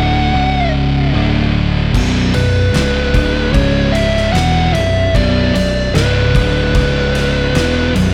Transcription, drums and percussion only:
1.95 kick, crash
2.34 ride
2.74 snare, ride
3.14 kick, ride
3.54 kick, ride
3.95 ride
4.17 snare
4.35 snare, ride
4.75 ride
5.15 kick, ride
5.55 ride
5.95 snare, ride
6.35 kick, ride
6.75 kick, ride
7.15 snare, ride
7.55 snare, ride
7.96 ride

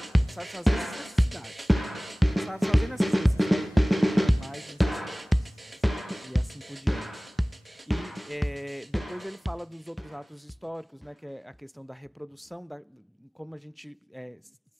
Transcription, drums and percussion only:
0.03 closed hi-hat
0.15 kick, closed hi-hat
0.29 closed hi-hat
0.40 open hi-hat
0.55 closed hi-hat
0.66 kick, snare, clap
0.80 closed hi-hat
0.93 open hi-hat
1.06 closed hi-hat
1.18 kick, closed hi-hat
1.31 closed hi-hat
1.44 open hi-hat
1.59 closed hi-hat
1.70 kick, snare, clap
1.84 closed hi-hat
1.95 open hi-hat
2.10 closed hi-hat
2.22 kick, snare
2.36 snare
2.62 snare
2.74 kick, snare
3.00 snare
3.13 snare
3.26 kick
3.40 snare
3.51 snare
3.77 kick, snare
3.91 snare
4.03 snare
4.17 snare
4.29 kick, closed hi-hat
4.43 closed hi-hat
4.54 open hi-hat
4.69 closed hi-hat
4.80 kick, snare, clap
4.94 closed hi-hat
5.07 open hi-hat
5.19 closed hi-hat
5.32 kick, closed hi-hat
5.45 closed hi-hat
5.58 open hi-hat
5.72 closed hi-hat
5.84 kick, snare, clap
5.97 closed hi-hat
6.09 snare, open hi-hat
6.24 closed hi-hat
6.36 kick, closed hi-hat
6.50 closed hi-hat
6.61 open hi-hat
6.76 closed hi-hat
6.87 kick, snare, clap
7.01 closed hi-hat
7.13 open hi-hat
7.27 closed hi-hat
7.39 kick, closed hi-hat
7.52 closed hi-hat
7.65 open hi-hat
7.79 closed hi-hat
7.91 kick, snare, clap
8.04 closed hi-hat
8.15 snare, open hi-hat
8.31 closed hi-hat
8.42 kick, closed hi-hat
8.56 closed hi-hat
8.67 open hi-hat
8.82 closed hi-hat
8.94 kick, snare, clap
9.08 closed hi-hat
9.20 open hi-hat
9.34 closed hi-hat
9.46 kick, closed hi-hat
9.59 closed hi-hat
9.72 open hi-hat
9.86 closed hi-hat
9.98 kick, snare, clap
10.11 closed hi-hat
10.22 open hi-hat
10.37 closed hi-hat
10.49 kick, closed hi-hat
10.63 closed hi-hat
10.75 open hi-hat
10.89 closed hi-hat
11.01 kick, snare, clap
11.16 closed hi-hat
11.28 open hi-hat
11.41 closed hi-hat
11.53 kick, closed hi-hat
11.67 closed hi-hat
11.79 open hi-hat
11.93 closed hi-hat
12.04 kick, high tom
12.30 mid tom
12.44 floor tom

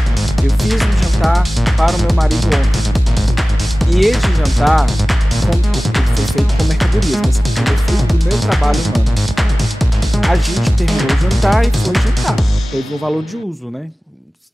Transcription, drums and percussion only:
0.06 closed hi-hat, mid tom
0.17 closed hi-hat, open hi-hat
0.28 closed hi-hat
0.38 kick, closed hi-hat
0.49 closed hi-hat
0.60 closed hi-hat, open hi-hat, mid tom
0.71 clap, closed hi-hat
0.81 kick, snare, clap, closed hi-hat
0.92 closed hi-hat
1.02 kick, snare, closed hi-hat, open hi-hat
1.14 closed hi-hat, mid tom
1.24 kick, closed hi-hat
1.35 closed hi-hat
1.45 closed hi-hat, open hi-hat
1.57 closed hi-hat
1.67 kick, snare, clap, closed hi-hat, mid tom
1.78 snare, closed hi-hat
1.88 closed hi-hat, open hi-hat
1.99 closed hi-hat
2.10 kick, closed hi-hat
2.21 closed hi-hat, mid tom
2.31 closed hi-hat, open hi-hat
2.42 closed hi-hat
2.52 kick, snare, clap, closed hi-hat
2.64 closed hi-hat
2.74 closed hi-hat, open hi-hat, mid tom
2.85 closed hi-hat
2.95 kick, closed hi-hat
3.06 snare, closed hi-hat
3.17 kick, closed hi-hat, open hi-hat
3.28 closed hi-hat, mid tom
3.38 kick, snare, clap, closed hi-hat
3.49 closed hi-hat
3.60 closed hi-hat, open hi-hat
3.71 closed hi-hat
3.81 kick, closed hi-hat, mid tom
3.92 closed hi-hat
4.02 closed hi-hat, open hi-hat
4.14 clap, closed hi-hat
4.24 kick, snare, clap, closed hi-hat
4.35 closed hi-hat, mid tom
4.45 kick, snare, closed hi-hat, open hi-hat
4.57 closed hi-hat
4.67 kick, closed hi-hat
4.78 closed hi-hat
4.88 closed hi-hat, open hi-hat, mid tom
4.99 closed hi-hat
5.10 kick, snare, clap, closed hi-hat
5.21 snare, closed hi-hat
5.31 closed hi-hat, open hi-hat
5.42 closed hi-hat, mid tom
5.52 kick, closed hi-hat
5.64 closed hi-hat
5.74 closed hi-hat, open hi-hat
5.85 closed hi-hat, mid tom
5.95 kick, snare, clap, closed hi-hat
6.06 closed hi-hat
6.17 closed hi-hat, open hi-hat
6.28 closed hi-hat
6.38 kick, closed hi-hat, mid tom
6.49 snare, closed hi-hat
6.60 kick, closed hi-hat, open hi-hat
6.71 closed hi-hat
6.81 kick, snare, clap, closed hi-hat
6.92 closed hi-hat, mid tom
7.02 closed hi-hat, open hi-hat
7.14 closed hi-hat
7.24 kick, closed hi-hat
7.35 closed hi-hat
7.45 closed hi-hat, open hi-hat, mid tom
7.56 clap, closed hi-hat
7.67 kick, snare, clap, closed hi-hat
7.78 closed hi-hat
7.88 kick, snare, closed hi-hat, open hi-hat
7.99 closed hi-hat, mid tom
8.09 kick, closed hi-hat
8.21 closed hi-hat
8.31 closed hi-hat, open hi-hat
8.42 closed hi-hat
8.52 kick, snare, clap, closed hi-hat, mid tom
8.63 snare, closed hi-hat
8.74 closed hi-hat, open hi-hat
8.85 closed hi-hat
8.95 kick, closed hi-hat
9.06 closed hi-hat, mid tom
9.17 closed hi-hat, open hi-hat
9.28 closed hi-hat
9.38 kick, snare, clap, closed hi-hat
9.49 closed hi-hat
9.59 closed hi-hat, open hi-hat, mid tom
9.71 closed hi-hat
9.81 kick, closed hi-hat
9.92 snare, closed hi-hat
10.02 kick, closed hi-hat, open hi-hat
10.14 closed hi-hat, mid tom
10.24 kick, snare, clap, closed hi-hat
10.35 closed hi-hat
10.45 closed hi-hat, open hi-hat
10.56 closed hi-hat
10.67 kick, closed hi-hat, mid tom
10.78 closed hi-hat
10.88 snare, closed hi-hat, open hi-hat
10.99 clap, closed hi-hat
11.10 kick, clap, closed hi-hat
11.21 closed hi-hat, mid tom
11.31 kick, closed hi-hat, open hi-hat
11.42 snare, closed hi-hat
11.52 kick, closed hi-hat
11.63 closed hi-hat
11.74 closed hi-hat, open hi-hat, mid tom
11.85 closed hi-hat
11.95 kick, clap, closed hi-hat
12.06 closed hi-hat
12.17 closed hi-hat, open hi-hat
12.28 closed hi-hat, mid tom
12.38 kick, crash

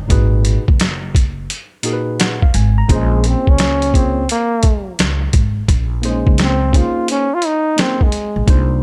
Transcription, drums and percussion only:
0.10 kick, closed hi-hat
0.45 closed hi-hat
0.68 kick
0.80 snare, closed hi-hat
1.15 kick, closed hi-hat
1.50 closed hi-hat
1.83 closed hi-hat
2.20 snare, closed hi-hat
2.42 kick
2.54 closed hi-hat
2.89 kick, closed hi-hat
3.24 closed hi-hat
3.47 kick
3.58 snare, closed hi-hat
3.82 closed hi-hat
3.94 kick, closed hi-hat
4.29 closed hi-hat
4.63 kick, closed hi-hat
4.99 snare, closed hi-hat
5.33 kick, closed hi-hat
5.68 kick, closed hi-hat
6.03 closed hi-hat
6.27 kick
6.38 snare, closed hi-hat
6.73 kick, closed hi-hat
7.08 closed hi-hat
7.42 closed hi-hat
7.78 snare, closed hi-hat
8.01 kick
8.12 closed hi-hat
8.48 kick, closed hi-hat

